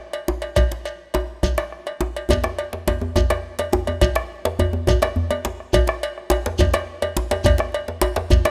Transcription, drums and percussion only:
0.13 cowbell, djembe slap
0.28 djembe slap, djembe tone
0.42 bombo rim, cowbell
0.56 bombo rim, bombo low, cowbell, djembe slap, djembe bass, shekere
0.72 djembe slap
0.85 cowbell, shekere
1.14 cowbell, djembe slap, djembe tone
1.43 bombo low, cowbell, djembe slap, djembe bass, shekere
1.58 bombo rim, cowbell, djembe slap
1.72 bombo rim
1.86 bombo rim, cowbell, djembe slap
2.01 bombo rim, djembe slap, djembe tone
2.16 cowbell
2.29 bombo low, cowbell, djembe tone, djembe bass, shekere
2.44 bombo rim, djembe slap
2.59 cowbell
2.73 bombo rim, djembe slap
2.88 cowbell, djembe slap, djembe tone
3.01 djembe tone
3.16 bombo rim, bombo low, cowbell, djembe tone, djembe bass, shekere
3.30 bombo rim, cowbell, djembe slap
3.59 cowbell, djembe slap
3.73 djembe slap, djembe tone
3.87 bombo rim, cowbell, djembe tone
4.01 bombo low, cowbell, djembe bass, shekere
4.15 bombo rim, djembe slap
4.45 bombo rim, djembe slap
4.59 cowbell, djembe tone, djembe bass
4.73 djembe tone
4.87 bombo rim, bombo low, cowbell, djembe slap, djembe bass, shekere
5.02 bombo rim, cowbell, djembe slap
5.16 djembe bass
5.31 cowbell, djembe slap, djembe tone
5.45 djembe slap
5.60 bombo rim
5.73 bombo low, cowbell, djembe bass, shekere
5.87 bombo rim, djembe slap
6.03 cowbell
6.18 bombo rim
6.30 cowbell, djembe slap, djembe tone
6.46 djembe slap
6.58 bombo rim, bombo low, cowbell, djembe bass, shekere
6.74 bombo rim, cowbell, djembe slap
7.02 cowbell, djembe slap
7.17 djembe slap, djembe tone
7.31 bombo rim, cowbell, djembe slap
7.44 bombo rim, bombo low, cowbell, djembe slap, djembe bass, shekere
7.58 bombo rim, djembe slap
7.72 cowbell, djembe slap
7.88 djembe slap
8.01 cowbell, djembe slap, djembe tone
8.16 djembe slap
8.30 bombo low, cowbell, djembe bass, shekere
8.45 bombo rim, cowbell, djembe slap

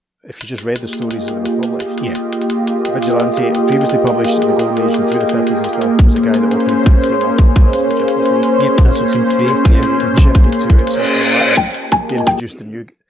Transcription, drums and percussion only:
0.41 closed hi-hat
0.58 closed hi-hat
0.76 closed hi-hat
0.93 closed hi-hat
1.02 closed hi-hat
1.11 closed hi-hat
1.28 closed hi-hat
1.45 closed hi-hat
1.63 closed hi-hat
1.80 closed hi-hat
1.98 closed hi-hat
2.15 closed hi-hat
2.33 closed hi-hat
2.42 closed hi-hat
2.50 closed hi-hat
2.67 closed hi-hat
2.85 closed hi-hat
3.02 closed hi-hat
3.20 closed hi-hat
3.37 closed hi-hat
3.55 closed hi-hat
3.72 closed hi-hat
3.81 closed hi-hat
3.89 closed hi-hat
4.07 closed hi-hat
4.25 closed hi-hat
4.42 closed hi-hat
4.59 closed hi-hat
4.77 closed hi-hat
4.94 closed hi-hat
5.12 closed hi-hat
5.21 closed hi-hat
5.29 closed hi-hat
5.47 closed hi-hat
5.64 closed hi-hat
5.73 closed hi-hat
5.82 closed hi-hat
5.99 kick, closed hi-hat
6.16 closed hi-hat
6.34 closed hi-hat
6.51 closed hi-hat
6.60 closed hi-hat
6.69 closed hi-hat
6.86 kick, closed hi-hat
7.04 closed hi-hat
7.21 closed hi-hat
7.38 kick, closed hi-hat
7.56 kick, closed hi-hat
7.73 closed hi-hat
7.91 closed hi-hat
8.00 closed hi-hat
8.08 closed hi-hat
8.26 closed hi-hat
8.43 closed hi-hat
8.61 closed hi-hat
8.78 kick, closed hi-hat
8.96 closed hi-hat
9.13 closed hi-hat
9.30 closed hi-hat
9.39 closed hi-hat
9.48 closed hi-hat
9.65 kick, closed hi-hat
9.83 closed hi-hat
10.00 closed hi-hat
10.17 kick, closed hi-hat
10.35 kick, closed hi-hat
10.44 closed hi-hat
10.53 closed hi-hat
10.70 kick, closed hi-hat
10.79 closed hi-hat
10.87 closed hi-hat
11.05 closed hi-hat
11.14 closed hi-hat
11.22 closed hi-hat
11.39 closed hi-hat
11.57 kick, closed hi-hat
11.74 closed hi-hat
11.92 kick, closed hi-hat
12.09 closed hi-hat
12.18 closed hi-hat
12.27 kick, closed hi-hat

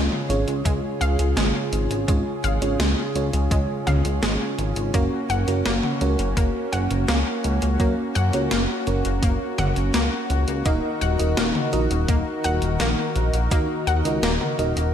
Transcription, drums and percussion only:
0.12 mid tom
0.30 closed hi-hat
0.48 closed hi-hat
0.65 kick, closed hi-hat
1.01 closed hi-hat
1.19 closed hi-hat
1.37 snare, closed hi-hat
1.73 closed hi-hat
1.91 closed hi-hat
2.08 kick, closed hi-hat
2.44 closed hi-hat
2.62 closed hi-hat
2.80 snare, closed hi-hat
3.16 closed hi-hat
3.33 closed hi-hat
3.51 kick, closed hi-hat
3.87 closed hi-hat, mid tom
4.05 closed hi-hat
4.23 snare, closed hi-hat
4.59 closed hi-hat
4.76 closed hi-hat
4.94 kick, closed hi-hat
5.30 closed hi-hat
5.48 closed hi-hat
5.66 snare, closed hi-hat
5.83 mid tom
6.01 closed hi-hat
6.19 closed hi-hat
6.37 kick, closed hi-hat
6.73 closed hi-hat
6.91 closed hi-hat
7.08 snare, closed hi-hat
7.44 closed hi-hat
7.62 closed hi-hat
7.80 kick, closed hi-hat
8.16 closed hi-hat
8.33 closed hi-hat
8.51 snare, closed hi-hat
8.87 closed hi-hat
9.05 closed hi-hat
9.23 kick, closed hi-hat
9.58 closed hi-hat, mid tom
9.76 closed hi-hat
9.94 snare, closed hi-hat
10.30 closed hi-hat
10.48 closed hi-hat
10.66 kick, closed hi-hat
11.02 closed hi-hat
11.20 closed hi-hat
11.37 snare, closed hi-hat
11.55 mid tom
11.73 closed hi-hat
11.91 closed hi-hat
12.08 kick, closed hi-hat
12.44 closed hi-hat
12.62 closed hi-hat
12.80 snare, closed hi-hat
13.16 closed hi-hat
13.34 closed hi-hat
13.51 kick, closed hi-hat
13.87 closed hi-hat
14.05 closed hi-hat
14.23 snare, closed hi-hat
14.41 mid tom
14.59 closed hi-hat
14.77 closed hi-hat

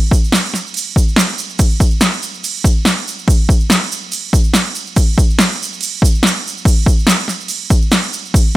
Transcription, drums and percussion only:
0.11 kick, shaker
0.24 shaker
0.32 snare, crash, shaker
0.46 shaker
0.54 snare, shaker
0.67 shaker
0.74 crash, shaker
0.96 kick, shaker
1.08 shaker
1.16 snare, crash, shaker
1.29 shaker
1.38 shaker
1.49 shaker
1.59 kick, crash, shaker
1.70 shaker
1.80 kick, shaker
1.90 shaker
2.01 snare, crash, shaker
2.13 shaker
2.22 shaker
2.34 shaker
2.44 crash, shaker
2.56 shaker
2.64 kick, shaker
2.85 snare, crash, shaker
2.98 shaker
3.08 shaker
3.19 shaker
3.28 kick, crash, shaker
3.49 kick, shaker
3.60 shaker
3.70 snare, crash, shaker
3.83 shaker
3.92 shaker
4.12 crash, shaker
4.33 kick, shaker
4.44 shaker
4.54 snare, crash, shaker
4.65 shaker
4.75 shaker
4.87 shaker
4.96 kick, crash, shaker
5.18 kick, shaker
5.30 shaker
5.39 snare, crash, shaker
5.52 shaker
5.63 shaker
5.73 shaker
5.81 crash, shaker
6.02 kick, shaker
6.15 shaker
6.23 snare, crash, shaker
6.37 shaker
6.47 shaker
6.57 shaker
6.65 kick, crash, shaker
6.86 kick, shaker
6.99 shaker
7.07 snare, crash, shaker
7.28 snare, shaker
7.40 shaker
7.48 crash, shaker
7.70 kick, shaker
7.82 shaker
7.92 snare, crash, shaker
8.03 shaker
8.13 shaker
8.25 shaker
8.34 kick, crash, shaker

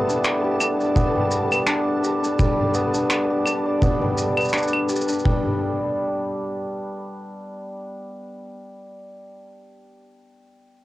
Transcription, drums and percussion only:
0.10 shaker
0.24 finger snap, shaker
0.60 claves, shaker
0.81 shaker
0.96 kick, shaker
1.31 shaker
1.52 claves, shaker
1.67 finger snap, shaker
2.04 shaker
2.24 shaker
2.39 kick, shaker
2.74 shaker
2.94 shaker
3.10 finger snap, shaker
3.46 claves, shaker
3.82 kick, shaker
4.18 shaker
4.37 claves, shaker
4.41 shaker
4.45 shaker
4.49 shaker
4.53 finger snap, shaker
4.58 shaker
4.63 shaker
4.68 shaker
4.73 claves
4.89 shaker
4.96 shaker
5.01 shaker
5.08 shaker
5.13 shaker
5.19 shaker
5.25 kick

